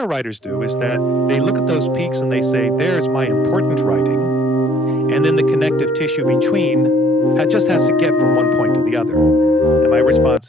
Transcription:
0.43 baritone saxophone C3, clarinet C4 G4 D#5
0.91 clarinet F4
1.39 clarinet F4
1.85 clarinet C5
1.89 clarinet G4
2.32 clarinet D5
2.78 clarinet D#5
3.26 baritone saxophone C3, clarinet D#4 G4
3.73 clarinet D4
4.20 clarinet C4
4.68 clarinet D#4 G4
5.71 clarinet A#4
6.20 baritone saxophone C3, clarinet D#4 F4 C5
6.69 baritone saxophone C3, clarinet D#4
7.19 baritone saxophone C3, clarinet D#4 F4
7.69 baritone saxophone C3, clarinet D#4 D#5
8.17 baritone saxophone C3, clarinet D#4
8.63 baritone saxophone C3, clarinet D#4
9.11 baritone saxophone D#2, clarinet D#4 C5
9.59 baritone saxophone D#2, clarinet D#4 G4
10.07 baritone saxophone D#2, clarinet D#4 A#4

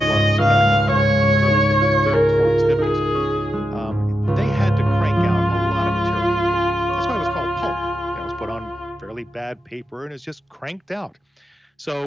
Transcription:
Already playing: harp C#2 G#2 G#3 C#4 D#4 F4 G#4, viola D#5
0.14 harp G#2
0.39 harp C#2, viola F5
0.65 harp G#3
0.93 harp G#2, viola C#5
1.21 harp C#4
1.50 harp D#4
1.81 harp F4
2.13 harp G#4, viola A#4
2.44 harp F4
2.78 harp D#4, viola G#4
3.15 harp C#4
3.53 harp G#3
3.91 harp G#2
4.28 harp C#2, viola F4
4.57 harp G#2
4.86 harp C#3
5.16 harp F3
5.48 harp G#3
5.81 harp C#4
6.17 harp F4
6.53 harp G#4
6.89 harp C#5
7.26 harp F5
7.62 harp G#5

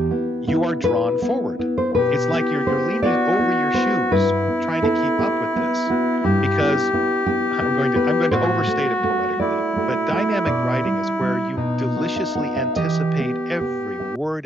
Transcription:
Already playing: nylon-string guitar G4
0.11 nylon-string guitar B3 E4
0.47 nylon-string guitar B3 E4
0.84 nylon-string guitar B3 E4 B4
1.22 nylon-string guitar B3 E4
1.59 nylon-string guitar B3 E4
1.78 nylon-string guitar C5
1.95 nylon-string guitar B2 B4, bandoneon G4
2.32 nylon-string guitar B3 E4
2.67 nylon-string guitar B3 E4 C5
3.03 nylon-string guitar B3 E4 D5, bandoneon F#4
3.39 nylon-string guitar B3 E4
3.74 nylon-string guitar B3 E4 C5
4.11 nylon-string guitar G2 B4, bandoneon E4
4.48 nylon-string guitar B3 E4
4.82 nylon-string guitar B3 E4 A4
5.19 nylon-string guitar B3 E4 G4
5.56 nylon-string guitar B3 E4
5.90 nylon-string guitar B3 E4 F#4
6.24 nylon-string guitar G2 E4, bandoneon G4
6.60 nylon-string guitar B3 E4
6.93 nylon-string guitar B3 E4
7.26 nylon-string guitar B3 E4 G4
7.61 nylon-string guitar B3 E4
7.96 nylon-string guitar B3 E4 B4
8.31 nylon-string guitar A2 C5, bandoneon F#4
8.67 nylon-string guitar A3 F#4
9.03 nylon-string guitar A3 F#4
9.40 nylon-string guitar A3 F#4 D5, bandoneon E4
9.76 nylon-string guitar A3 F#4
10.12 nylon-string guitar A3 F#4
10.46 nylon-string guitar B2 D5
10.84 nylon-string guitar G3 E4
11.21 nylon-string guitar G3 E4
11.55 nylon-string guitar B2 D#5, bandoneon D#4
11.96 nylon-string guitar B3 F#4
12.16 nylon-string guitar E5
12.35 nylon-string guitar B3 F#4 F#5
12.56 nylon-string guitar E5
12.76 nylon-string guitar E3 D#5, bandoneon G4
13.19 nylon-string guitar B3 G4
13.61 nylon-string guitar B3 G4
14.00 nylon-string guitar B3 G4 E5

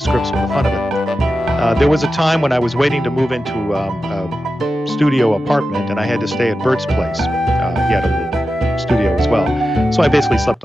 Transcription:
0.05 nylon-string guitar G2, french horn D3, charango G4 B4 D5 G5 B5, quena A5, bombo low
0.33 french horn D3, nylon-string guitar G3, charango B4 D5 G5 B5, quena G5, bombo rim, bombo low
0.48 french horn B2, charango B4 D5 B5, quena E5
0.61 french horn G2, nylon-string guitar B3, charango G4 B4 D5 G5 B5, quena D5, bombo low
0.91 french horn G2, nylon-string guitar G3, charango B4 D5 G5 B5, quena B4, bombo rim
1.06 french horn A2, charango B4 D5 B5, quena D5
1.19 nylon-string guitar E2, french horn B2, charango E4 G4 E5 G5 B5, quena E5, bombo low
1.47 nylon-string guitar E3, charango E4 E5 G5 B5, bombo rim, bombo low
1.62 charango E4 E5 B5
1.75 nylon-string guitar G3, charango E4 G4 E5 G5 B5, bombo low
2.04 nylon-string guitar E3, charango E4 E5 G5 B5, bombo rim
2.17 charango E4 E5 B5
2.32 nylon-string guitar E2, charango E4 G4 E5 G5 B5
2.61 nylon-string guitar B2, charango E4 E5 G5 B5
2.76 charango E4 E5 B5
2.89 nylon-string guitar E3, charango E4 G4 E5 G5 B5
3.17 nylon-string guitar B2, charango E4 E5 G5 B5
3.31 charango E4 E5 B5
3.45 nylon-string guitar E2, charango E4 G4 E5 G5 B5
3.75 nylon-string guitar B2, charango E4 E5 G5 B5
3.89 charango E4 E5 B5
4.02 nylon-string guitar E3, charango E4 G4 E5 G5 B5
4.31 nylon-string guitar B2, charango E4 E5 G5 B5
4.45 charango E4 E5 B5
4.60 nylon-string guitar D3, charango A4 C5 D5 F#5 C6
4.88 nylon-string guitar A3, charango A4 C5 F#5 C6
5.03 charango A4 C5 C6
5.17 nylon-string guitar C4, charango A4 C5 D5 F#5 C6
5.46 nylon-string guitar A3, charango A4 C5 F#5 C6
5.60 charango A4 C5 C6
5.74 nylon-string guitar G2, charango G4 B4 D5 G5 B5
6.02 nylon-string guitar D3, charango B4 D5 G5 B5
6.16 charango B4 D5 B5
6.31 nylon-string guitar B3, charango G4 B4 D5 G5 B5
6.59 nylon-string guitar D3, charango B4 D5 G5 B5, quena E5
6.67 quena D5
6.75 charango B4 D5 B5
6.88 nylon-string guitar E2, charango E4 G4 B4 E5 G5, quena E5, bombo low
7.17 nylon-string guitar B3 E4 G4, charango E4 B4 E5 G5, quena G5, bombo rim, bombo low
7.33 charango E4 B4 G5
7.47 nylon-string guitar B2, charango E4 G4 B4 E5 G5, bombo low
7.76 nylon-string guitar B3 E4 G4, charango E4 B4 E5 G5, quena G5, bombo rim, bombo low
7.90 charango E4 B4 G5, bombo low
8.04 nylon-string guitar E2, charango E4 G4 B4 E5 G5, bombo low
8.32 nylon-string guitar B3 E4 G4, charango E4 B4 E5 G5, quena E5, bombo rim, bombo low
8.46 charango E4 B4 G5, quena E5
8.61 nylon-string guitar B2, charango E4 G4 B4 E5 G5, bombo low
8.89 nylon-string guitar B3 E4 G4, charango E4 B4 E5 G5, quena D5, bombo rim, bombo low
9.04 charango E4 B4 G5, bombo low
9.18 nylon-string guitar D3, charango F#4 A4 C5 D5 F#5, quena E5, bombo low
9.46 nylon-string guitar C4 D4 F#4, charango F#4 C5 D5 F#5, quena F#5, bombo rim, bombo low
9.60 charango F#4 D5 F#5
9.75 nylon-string guitar A2, charango F#4 A4 C5 D5 F#5, bombo low
10.03 nylon-string guitar C4 D4 F#4, charango F#4 C5 D5 F#5, quena G5, bombo rim, bombo low
10.17 charango F#4 D5 F#5
10.31 nylon-string guitar G2, charango G4 B4 D5 G5 B5, bombo low

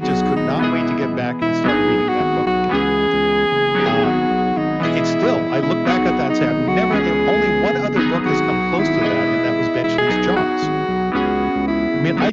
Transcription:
Already playing: synth keys F#3 B3 D#4 G#4, alto saxophone F#4
0.09 sub bass B1
0.35 sub bass G#1, alto saxophone D#4
0.56 synth keys E3, alto saxophone F#4
0.61 sub bass E1, synth keys B3 G#4 D#5, alto saxophone E4
1.02 sub bass D#1
1.40 sub bass E1, alto saxophone E4
1.64 sub bass B1, synth keys F#3 B3 D4, alto saxophone G#4
1.69 synth keys G#4
1.74 synth keys D#4
2.09 alto saxophone F#4
2.19 sub bass G#1
2.46 sub bass B1, alto saxophone F#4
2.69 sub bass C#2, synth keys E3 B3 C#4, alto saxophone G#4
2.74 synth keys G#4
3.13 sub bass C#2
3.51 sub bass F#1
3.75 sub bass G#1, synth keys F#3 B3 D#4
3.80 synth keys G4
3.86 synth keys G#4
4.03 sub bass G#1, alto saxophone F#4
4.30 sub bass B1
4.56 sub bass G#1, alto saxophone D#4
4.80 sub bass E1, synth keys E3 B3 D#5, alto saxophone E4
4.85 synth keys G#4
5.23 sub bass D#1
5.61 sub bass E1, alto saxophone E4
5.85 sub bass B1, synth keys F#3 B3 D#4, alto saxophone F#4
5.90 synth keys G#4
6.30 alto saxophone D#4
6.40 sub bass G#1
6.67 sub bass B1, alto saxophone F#4
6.90 sub bass C#2, synth keys E3 B3 C#4, alto saxophone G#4
6.95 synth keys G#4
7.34 sub bass C#2
7.72 sub bass F#1
7.96 sub bass G#1, synth keys F#3 B3 D#4
8.01 synth keys G#4
8.25 sub bass G#1, alto saxophone F#4
8.51 sub bass B1
8.77 sub bass G#1, alto saxophone E4
9.01 sub bass E1, synth keys E3 B3 D#5
9.06 synth keys G#4
9.44 sub bass D#1
9.82 sub bass E1, alto saxophone E4
9.98 alto saxophone G#4
10.06 sub bass B1, synth keys F#3 B3 D#4
10.11 synth keys G#4
10.36 alto saxophone F#4
10.61 sub bass G#1
10.88 sub bass B1
11.12 sub bass C#2, synth keys E3 B3 C#4, alto saxophone F#4
11.17 synth keys G#4
11.55 sub bass C#2
11.68 alto saxophone E4
11.93 sub bass F#1
12.17 sub bass G#1, synth keys F#3 B3 D#4, alto saxophone D#4
12.22 synth keys G#4

